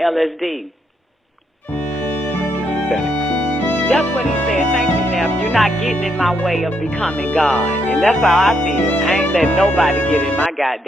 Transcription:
1.68 2.00 D2 soft
1.68 2.36 F#4 soft
1.68 2.61 D5 soft
2.01 2.30 A3 soft
2.01 2.30 D4 soft
2.33 2.62 F#3 soft
2.33 2.63 A3 soft
2.33 2.63 D4 soft
2.33 2.69 A4 soft
2.65 2.95 A3 soft
2.65 2.95 D4 soft
2.65 2.98 F#4 soft
2.65 2.99 G5 medium
2.97 3.29 D2 soft
2.97 3.63 D4 soft
2.97 3.61 F#5 medium
3.30 3.58 B3 soft
3.30 3.59 E4 soft
3.62 3.90 G3 soft
3.62 3.91 B3 soft
3.62 5.54 E4 medium
3.62 3.91 E4 soft
3.62 3.95 E5 medium
3.93 4.22 B3 soft
3.93 4.22 E4 soft
3.93 4.25 D5 medium
4.25 4.56 C#2 soft
4.25 4.57 C#5 medium
4.57 4.86 C#4 soft
4.57 4.86 E4 soft
4.57 4.92 F#5 medium
4.88 5.20 B1 medium
4.88 5.00 E5 soft
4.99 5.09 F#5 soft
5.07 5.15 E5 soft
5.13 5.23 F#5 soft
5.21 5.50 D4 soft
5.21 5.50 F#4 soft
5.21 5.32 E5 soft
5.30 5.40 F#5 soft
5.39 5.56 E5 soft
5.54 5.86 A1 soft
5.54 6.52 F#4 soft
5.54 6.20 D5 medium
5.86 6.16 D4 soft
5.86 6.17 F#4 soft
6.20 6.53 A1 soft
6.39 6.45 C#5 soft
6.54 6.84 E4 soft
6.54 6.84 A4 soft
6.54 6.61 B4 soft
6.71 6.78 C#5 soft
6.87 7.18 D2 soft
6.87 7.82 D5 medium
7.20 7.48 F#4 soft
7.20 7.49 A4 soft
7.51 7.80 A3 soft
7.51 7.80 F#4 soft
7.51 7.80 A4 soft
7.51 7.85 B4 soft
7.83 8.12 F#4 soft
7.83 8.12 A4 soft
7.83 8.17 A4 soft
7.83 8.16 G5 medium
8.15 8.46 D2 soft
8.15 8.49 B4 medium
8.15 8.80 F#5 medium
8.47 9.41 D4 soft
8.47 8.75 E4 soft
8.47 8.75 B4 soft
8.78 9.07 G3 soft
8.78 9.07 E4 soft
8.78 9.07 B4 soft
8.78 9.11 E5 medium
9.10 9.39 E4 soft
9.10 9.39 B4 soft
9.10 9.40 D5 medium
9.41 9.73 C#2 soft
9.41 9.73 E4 medium
9.41 10.40 C#5 medium
9.74 10.03 E4 soft
9.74 10.06 F#4 soft
9.74 10.03 A4 soft
10.06 10.38 G2 soft
10.06 10.46 E4 soft
10.39 10.46 E4 soft
10.39 10.46 A4 soft
10.39 10.46 E5 medium

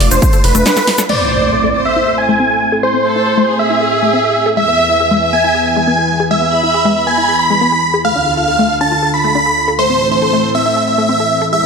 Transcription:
0.00 0.09 F1 medium
0.00 1.07 A3 medium
0.00 1.07 D4 medium
0.00 1.07 F4 medium
0.00 open hi-hat loud
0.11 0.20 F1 medium
0.11 0.19 D4 medium
0.11 0.40 C5 loud
0.11 closed hi-hat medium
0.11 cabasa medium
0.22 0.25 F4 medium
0.22 kick loud
0.22 closed hi-hat medium
0.22 cabasa medium
0.33 0.38 A4 medium
0.33 closed hi-hat soft
0.33 cabasa soft
0.44 0.53 F1 loud
0.44 1.01 B4 loud
0.44 open hi-hat loud
0.55 0.64 F1 medium
0.55 0.62 A3 loud
0.55 closed hi-hat medium
0.55 cabasa medium
0.66 0.71 D4 loud
0.66 snare loud
0.66 closed hi-hat medium
0.66 cabasa medium
0.77 0.84 A4 medium
0.77 snare medium
0.77 closed hi-hat soft
0.77 cabasa soft
0.87 snare medium
0.87 open hi-hat loud
0.98 1.03 A4 loud
0.98 snare medium
0.98 closed hi-hat medium
0.98 cabasa medium
1.09 4.53 A2 medium
1.09 4.53 A3 medium
1.09 1.17 A3 medium
1.09 4.53 C4 medium
1.09 4.54 E4 medium
1.09 1.66 C5 medium
1.09 1.38 D5 loud
1.09 crash medium
1.09 impact medium
1.20 1.23 C4 medium
1.42 1.47 E4 medium
1.42 1.80 D5 loud
1.53 1.56 A4 medium
1.64 1.71 A3 loud
1.74 2.31 C5 medium
1.85 1.93 C4 medium
1.85 2.14 E5 medium
1.96 1.99 E4 medium
2.07 2.12 A4 medium
2.18 2.74 G#5 loud
2.29 2.36 A3 loud
2.40 2.45 C4 loud
2.51 2.58 A4 medium
2.72 2.77 A4 loud
2.83 2.91 A3 medium
2.83 3.12 C5 loud
2.94 2.97 C4 medium
3.05 3.46 A4 medium
3.16 3.21 E4 medium
3.16 3.54 C5 medium
3.27 3.30 A4 medium
3.37 3.45 A3 loud
3.48 4.48 G#4 medium
3.59 3.67 C4 medium
3.59 3.88 E5 medium
3.70 3.73 E4 medium
3.81 3.86 A4 medium
3.92 4.48 E5 loud
4.03 4.10 A3 loud
4.13 4.18 C4 medium
4.24 4.32 A4 medium
4.46 4.51 A4 loud
4.57 8.01 E2 medium
4.57 8.01 E3 medium
4.57 4.64 G#3 medium
4.57 8.01 B3 medium
4.57 8.01 G#4 medium
4.57 5.13 E5 medium
4.57 4.86 E5 loud
4.68 4.71 B3 medium
4.89 4.95 E4 medium
4.89 5.28 E5 medium
5.00 5.03 G#4 medium
5.11 5.19 G#3 loud
5.22 5.79 E5 medium
5.33 5.41 B3 medium
5.33 5.62 G#5 medium
5.44 5.47 E4 medium
5.55 5.60 G#4 medium
5.66 6.22 G#5 loud
5.76 5.84 G#3 loud
5.87 5.92 B3 loud
5.98 6.06 G#4 medium
6.20 6.25 G#4 loud
6.31 6.38 G#3 medium
6.31 6.60 E5 medium
6.42 6.45 B3 medium
6.52 6.94 B5 medium
6.63 6.68 E4 medium
6.63 7.02 E5 medium
6.74 6.77 G#4 medium
6.85 6.93 G#3 loud
6.96 7.96 B5 medium
7.07 7.14 B3 medium
7.07 7.36 G#5 medium
7.18 7.21 E4 medium
7.29 7.34 G#4 medium
7.39 7.96 B5 loud
7.50 7.58 G#3 loud
7.61 7.66 B3 loud
7.72 7.80 G#4 medium
7.94 7.99 G#4 loud
8.05 9.77 D2 medium
8.05 9.77 D3 medium
8.05 8.12 A3 medium
8.05 9.77 F4 medium
8.05 9.77 A4 medium
8.05 8.33 F5 loud
8.16 8.19 D4 medium
8.37 8.42 F4 medium
8.37 8.76 F5 medium
8.48 8.51 A4 medium
8.59 8.67 A3 loud
8.81 8.88 D4 medium
8.81 9.10 A5 medium
8.92 8.95 F4 medium
9.03 9.08 A4 medium
9.14 9.70 B5 loud
9.24 9.32 A3 loud
9.35 9.40 D4 loud
9.46 9.54 A4 medium
9.68 9.73 A4 loud
9.79 11.51 A2 medium
9.79 11.65 E3 medium
9.79 9.86 A3 medium
9.79 11.51 C4 medium
9.79 11.51 A4 medium
9.79 10.07 C5 loud
9.90 9.93 C4 medium
10.11 10.16 E4 medium
10.11 10.50 C5 medium
10.22 10.25 A4 medium
10.33 10.41 A3 loud
10.55 10.62 C4 medium
10.55 10.84 E5 medium
10.66 10.69 E4 medium
10.76 10.82 A4 medium
10.87 11.44 E5 loud
10.98 11.06 A3 loud
11.09 11.14 C4 loud
11.20 11.27 A4 medium
11.42 11.47 A4 loud
11.53 11.65 E2 medium
11.53 11.60 G#3 medium
11.53 11.65 B3 medium
11.53 11.65 G#4 medium
11.53 11.65 E5 loud

